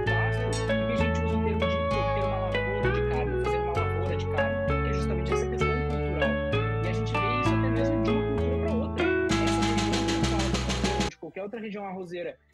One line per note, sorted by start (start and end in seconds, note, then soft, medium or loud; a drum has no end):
0.00 0.13 A3 soft
0.00 0.13 D4 medium
0.00 0.12 F#4 medium
0.06 0.94 A1 medium
0.06 1.91 A2 medium
0.06 0.70 A4 medium
0.37 0.52 B3 medium
0.52 0.97 C#4 soft
0.68 1.28 A3 soft
0.68 1.00 C#5 medium
0.98 1.87 E2 medium
0.98 1.97 C#4 medium
0.98 1.63 A4 medium
1.30 1.97 A3 soft
1.60 1.97 A4 soft
1.60 2.56 C#5 medium
1.91 2.79 G#1 medium
1.91 3.76 G#3 medium
2.21 2.82 E4 soft
2.52 3.12 B3 soft
2.52 2.85 B4 medium
2.83 3.71 B1 medium
2.83 3.82 E4 soft
2.83 3.33 G#4 medium
3.13 3.81 B3 soft
3.33 3.45 F#4 medium
3.44 3.82 G#4 medium
3.44 3.74 G#4 medium
3.75 4.64 F#1 medium
3.75 5.60 F#2 medium
3.75 4.40 A4 medium
4.06 4.67 C#4 soft
4.37 4.98 A3 soft
4.37 4.69 C#5 medium
4.67 5.56 C#2 medium
4.67 5.67 C#4 soft
4.67 5.32 A4 medium
4.99 6.22 A3 soft
5.29 5.66 F#4 medium
5.29 5.40 G#4 medium
5.60 6.49 D2 medium
5.60 7.45 D3 medium
5.60 6.24 A4 medium
5.90 6.51 D4 soft
6.22 6.83 A3 soft
6.22 6.54 C#5 medium
6.52 7.41 A1 medium
6.52 7.51 D4 medium
6.52 7.16 A4 medium
6.83 7.51 A3 soft
7.14 7.46 D4 medium
7.14 7.51 F#4 medium
7.45 8.37 A1 medium
7.45 9.30 A2 medium
7.45 8.09 E4 medium
7.76 8.37 C#4 medium
8.07 8.67 A3 soft
8.07 8.65 G#4 medium
8.37 9.26 E2 medium
8.37 9.36 C#4 soft
8.68 9.36 A3 soft
8.98 9.61 E4 medium
8.98 9.30 F#4 medium
9.29 10.18 G#1 medium
9.29 11.09 G#3 medium
9.29 10.49 E4 medium
9.29 snare soft
9.46 snare soft
9.61 10.21 E4 medium
9.61 snare soft
9.77 snare soft
9.90 10.51 B3 soft
9.90 snare medium
10.07 snare medium
10.21 11.09 B1 medium
10.21 11.09 E4 soft
10.21 snare medium
10.38 snare medium
10.53 11.09 B3 soft
10.53 snare medium
10.68 snare medium
10.84 11.09 G#4 medium
10.84 snare medium
10.99 snare medium